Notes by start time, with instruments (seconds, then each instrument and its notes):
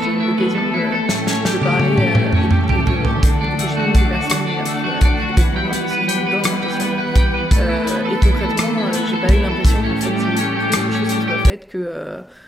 Already playing: string section E3 A3 B3 A4 B4, clean electric guitar E3 B3 E4 A4
0.02 clean electric guitar A3
0.20 clean electric guitar E4
0.38 clean electric guitar B3
0.55 clean electric guitar A4
0.74 clean electric guitar E4
0.92 clean electric guitar A4
1.07 clean electric guitar A2, string section E3 C#4 G4, snare
1.27 clean electric guitar C#4, snare
1.45 clean electric guitar G3, snare
1.62 clean electric guitar G4, high tom
1.80 clean electric guitar C#4, high tom
1.97 clean electric guitar G4, mid tom
2.15 clean electric guitar A2, mid tom
2.32 clean electric guitar C#4, mid tom
2.51 clean electric guitar G3, mid tom
2.69 clean electric guitar G4, floor tom
2.87 clean electric guitar C#4, floor tom
3.05 clean electric guitar G4, floor tom
3.23 clean electric guitar D3, string section D4 F#5, kick, closed hi-hat
3.41 clean electric guitar D4
3.59 clean electric guitar A3, closed hi-hat
3.77 clean electric guitar F#4
3.95 clean electric guitar D4, kick, closed hi-hat
4.13 clean electric guitar F#4
4.30 clean electric guitar D3, cross-stick, closed hi-hat
4.47 clean electric guitar D4
4.65 clean electric guitar A3, closed hi-hat
4.84 clean electric guitar F#4
5.01 clean electric guitar D4, kick, closed hi-hat
5.20 clean electric guitar F#4
5.35 string section E3 G3 B3 B4, clean electric guitar E3, kick, closed hi-hat
5.56 clean electric guitar G4
5.73 clean electric guitar B3, closed hi-hat
5.91 clean electric guitar B4
6.08 clean electric guitar G4, closed hi-hat
6.27 clean electric guitar B4
6.44 clean electric guitar E3, cross-stick, closed hi-hat
6.62 clean electric guitar G4
6.80 clean electric guitar B3, closed hi-hat
6.98 clean electric guitar B4
7.16 clean electric guitar G4, kick, closed hi-hat
7.34 clean electric guitar B4
7.50 string section A3 A4, clean electric guitar A3, kick, closed hi-hat
7.69 clean electric guitar E4
7.87 clean electric guitar B3, closed hi-hat
8.05 clean electric guitar A4
8.22 clean electric guitar E4, kick, closed hi-hat
8.41 clean electric guitar A4
8.57 clean electric guitar A3, cross-stick, closed hi-hat
8.78 clean electric guitar E4
8.93 clean electric guitar B3, closed hi-hat
9.13 clean electric guitar A4
9.29 clean electric guitar E4, kick, closed hi-hat
9.49 clean electric guitar A4
9.64 clean electric guitar A2, string section C#4 G4, kick, closed hi-hat
9.84 clean electric guitar C#4
10.01 clean electric guitar G3, closed hi-hat
10.20 clean electric guitar G4
10.37 clean electric guitar C#4, closed hi-hat
10.56 clean electric guitar G4
10.72 clean electric guitar A2, cross-stick, closed hi-hat
10.92 clean electric guitar C#4
11.09 clean electric guitar G3, closed hi-hat
11.28 clean electric guitar G4
11.45 clean electric guitar C#4, kick, closed hi-hat